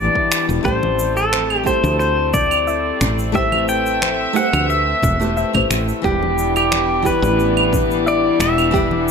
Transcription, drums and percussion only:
0.15 kick medium
0.32 finger snap medium
0.32 shaker medium
0.50 shaker soft
0.65 kick loud
0.65 shaker soft
0.83 high conga loud
0.99 shaker medium
1.17 shaker soft
1.33 finger snap medium
1.33 high conga medium
1.33 shaker soft
1.50 claves medium
1.66 kick medium
1.66 shaker medium
1.84 high conga loud
1.84 shaker soft
2.00 shaker soft
2.33 kick loud
2.33 high conga medium
2.33 low conga medium
2.33 shaker medium
2.51 claves medium
2.51 shaker soft
2.68 shaker soft
3.01 finger snap medium
3.01 high conga medium
3.01 low conga medium
3.01 shaker medium
3.19 shaker soft
3.35 kick loud
3.35 shaker soft
3.52 high conga medium
3.52 claves medium
3.69 shaker medium
3.86 shaker soft
4.02 finger snap medium
4.02 high conga medium
4.02 shaker soft
4.36 shaker medium
4.53 high conga medium
4.53 claves medium
4.53 shaker soft
4.70 shaker soft
5.02 kick medium
5.02 high conga medium
5.02 low conga medium
5.02 shaker medium
5.21 shaker soft
5.37 shaker soft
5.55 kick medium
5.55 low conga medium
5.55 claves medium
5.71 finger snap medium
5.71 high conga medium
5.71 shaker medium
5.89 shaker soft
6.04 kick loud
6.04 shaker soft
6.23 high conga medium
6.38 shaker medium
6.56 claves medium
6.56 shaker soft
6.72 finger snap medium
6.72 high conga medium
6.72 shaker soft
7.05 kick medium
7.05 shaker medium
7.23 high conga loud
7.23 shaker soft
7.40 shaker soft
7.57 claves medium
7.73 kick medium
7.73 high conga medium
7.73 low conga medium
7.73 shaker medium
7.91 shaker soft
8.07 shaker soft
8.40 finger snap medium
8.40 high conga medium
8.40 low conga medium
8.40 shaker medium
8.58 claves medium
8.58 shaker soft
8.74 kick loud
8.74 shaker soft
8.91 high conga medium

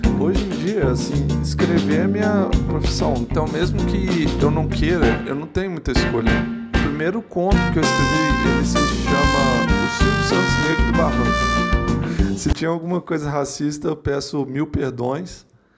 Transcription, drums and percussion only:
0.04 kick medium
0.04 closed hi-hat medium
0.04 low conga medium
0.35 kick medium
0.35 snare medium
0.35 closed hi-hat soft
0.51 snare soft
0.51 closed hi-hat medium
0.51 high conga medium
0.67 closed hi-hat medium
0.98 snare soft
0.98 open hi-hat medium
0.98 high conga medium
1.15 closed hi-hat medium
1.29 closed hi-hat medium
1.60 snare medium
1.60 closed hi-hat soft
1.60 high conga medium
1.76 snare medium
1.76 low conga medium
1.91 closed hi-hat medium
1.91 high conga medium
1.91 low conga medium
2.21 closed hi-hat medium
2.21 high conga medium
2.53 kick medium
2.53 closed hi-hat medium
2.53 low conga medium
2.84 kick medium
2.84 snare medium
2.84 closed hi-hat soft
3.00 snare soft
3.00 high conga medium
3.15 closed hi-hat medium
3.31 high conga medium
3.47 open hi-hat medium
3.47 high conga medium
3.64 closed hi-hat soft
3.78 closed hi-hat medium
3.93 high conga medium
4.07 snare medium
4.07 closed hi-hat soft
4.07 high conga medium
4.24 snare medium
4.24 low conga medium
4.39 closed hi-hat medium
4.39 high conga medium
4.39 low conga medium
4.70 closed hi-hat soft
4.70 high conga medium
4.88 snare soft
5.01 kick medium
5.01 snare medium
5.01 high conga medium
5.96 kick medium
5.96 snare medium
5.96 high conga medium
6.27 kick medium
6.27 snare medium
6.27 high conga medium
6.74 kick medium
6.74 snare medium
6.74 high conga medium
7.52 kick medium
7.52 closed hi-hat medium
7.83 snare medium
7.83 closed hi-hat soft
7.83 high conga loud
8.14 closed hi-hat medium
8.14 high conga soft
8.30 kick medium
8.30 closed hi-hat soft
8.30 high conga medium
8.44 open hi-hat medium
8.44 high conga medium
8.44 low conga medium
8.62 snare soft
8.75 closed hi-hat medium
8.75 high conga soft
8.91 high conga loud
9.08 snare soft
9.08 closed hi-hat medium
9.24 kick medium
9.37 closed hi-hat medium
9.37 high conga medium
9.53 high conga medium
9.68 kick medium
9.68 open hi-hat medium
9.68 low conga medium
9.86 closed hi-hat soft
9.99 kick loud
9.99 closed hi-hat medium
9.99 high conga soft
10.30 snare medium
10.30 closed hi-hat medium
10.30 high conga loud
10.63 closed hi-hat medium
10.63 high conga soft
10.78 kick medium
10.78 closed hi-hat soft
10.78 high conga medium
10.94 open hi-hat medium
10.94 high conga medium
10.94 low conga medium
11.11 snare soft
11.25 closed hi-hat medium
11.41 closed hi-hat soft
11.41 high conga medium
11.57 snare soft
11.57 closed hi-hat medium
11.73 kick medium
11.87 closed hi-hat medium
11.87 high conga medium
12.19 kick medium
12.19 open hi-hat medium
12.19 low conga medium

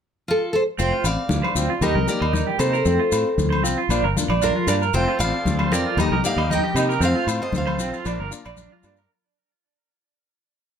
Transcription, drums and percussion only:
0.79 muted conga soft
0.79 maracas medium
1.05 low agogo medium
1.05 maracas medium
1.29 high conga medium
1.29 maracas medium
1.44 low agogo medium
1.56 muted conga soft
1.56 maracas medium
1.82 muted conga soft
1.82 high conga medium
1.82 low agogo medium
1.82 maracas medium
2.08 muted conga soft
2.08 maracas medium
2.22 low agogo medium
2.33 high conga medium
2.33 maracas medium
2.59 low agogo medium
2.59 maracas medium
2.74 maracas soft
2.86 muted conga soft
2.86 maracas medium
3.12 low agogo medium
3.12 maracas medium
3.38 high conga medium
3.38 maracas medium
3.52 low agogo medium
3.65 maracas medium
3.90 muted conga soft
3.90 low agogo medium
3.90 maracas medium
4.17 muted conga soft
4.17 high conga medium
4.17 maracas loud
4.30 low agogo medium
4.42 high conga medium
4.42 maracas medium
4.68 low agogo medium
4.68 maracas medium
4.83 maracas soft
4.94 muted conga soft
4.94 maracas medium
5.20 low agogo medium
5.20 maracas medium
5.46 high conga medium
5.46 maracas medium
5.59 low agogo medium
5.72 muted conga soft
5.72 maracas medium
5.98 muted conga soft
5.98 high conga medium
5.98 low agogo medium
5.98 maracas medium
6.24 muted conga soft
6.24 maracas medium
6.38 low agogo medium
6.50 high conga medium
6.50 maracas medium
6.76 low agogo medium
6.76 maracas medium
6.91 maracas soft
7.02 muted conga soft
7.02 maracas medium
7.28 low agogo medium
7.28 maracas medium
7.53 high conga medium
7.53 maracas medium
7.67 low agogo medium
7.79 muted conga soft
7.79 maracas medium
7.94 maracas soft
8.05 muted conga soft
8.05 low agogo medium
8.05 maracas medium
8.32 muted conga soft
8.32 maracas medium
8.45 low agogo medium
8.45 maracas soft
8.56 high conga medium
8.56 maracas medium
8.83 low agogo medium
8.83 maracas medium
8.97 maracas soft

